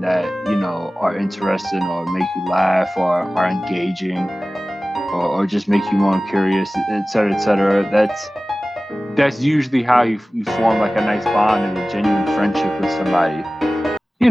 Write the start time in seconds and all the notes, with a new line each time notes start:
Already playing: A#2 G#3 D4
0.07 A#4
0.23 C5
0.46 D5
0.62 A#4
1.01 G#2 G3 C4
1.42 A#5
1.65 G5
1.81 A#5
2.07 C6
2.21 G#5
2.46 A#5
2.59 G5
2.84 F5
2.97 G5
3.21 A#2 G#3 D4
3.37 G#5
3.63 F5
4.16 D#3 G3 C4 G5
4.28 F5
4.42 D#5
4.55 D#5
4.68 F5
4.82 G5
4.95 G2 G3 C#4 A#5
5.08 C6
5.21 A#5
5.73 G#2 F3 C4 A#5
5.87 G#5
6.00 C6
6.13 A#5
6.36 G#5
6.52 A#5
6.74 G5
7.14 F5
7.32 F2 D#3 G#3 G5
7.44 G5
7.57 F5
7.70 D#5
7.83 F5
7.97 G5
8.09 D#5
8.23 D5
8.36 D#5
8.49 G#5
8.63 F5
8.76 D#5
8.89 A#2 D#3 G#3
9.91 A#2 D#3 G#3
10.47 F#1 F#2 F4 F#4 A#4 C#5 F#5
10.70 F4 F#4 A#4 C#5 F5
10.98 F4 F#4 A#4 C#5 F#5
11.26 F4 F#4 A#4 C#5 G#5
11.48 F4 F#4 A#4 C#5 F#5
11.76 F4 F#4 A#4 C#5 F5
12.04 D#2 D#3 D#4 G4 A#4 C#5 G5
12.27 D#4 G4 A#4 C#5 G5
12.54 D#4 G4 A#4 C#5 G5
12.83 D#4 G4 A#4 C#5 F5
13.06 D#4 G4 A#4 C#5 G5
13.22 D#5 G5
13.45 G5 A#5
13.61 D#2 D#3 D#4 F#4 G#4 B4 F#5
13.85 D#4 F#4 G#4 B4 D#5